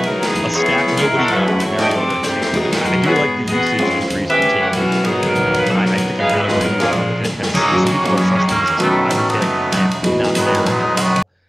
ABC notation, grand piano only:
X:1
M:4/4
L:1/8
Q:"Swing" 1/4=192
K:Elyd
V:1 name="Grand piano"
z8 | z [=A,CEG] z [A,=D^D=A] z4 | [G,B,DF]4- [G,B,DF] z3 | [G,^B,C^E]4 z4 |
[B,DFA]4- [B,DFA] z3 | z [_A,_C_E=F] z [A,^B,=DF] z4 | z [F,A,CDF] z [F,A,CDF] z4 | [D,=A,B,CF]4- [D,A,B,CF] z3 |
[E,G,B,DF]4- [E,G,B,DF] z3 |]